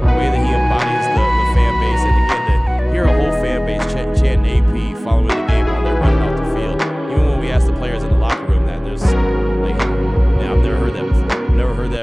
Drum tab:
CP |----x-------x---|----x-------x---|----x-------x---|----x-------x---|
BD |o-----o-o--o-o--|o-----ooo--o-o--|o-----o-o--o-o--|o-----ooo--o-o--|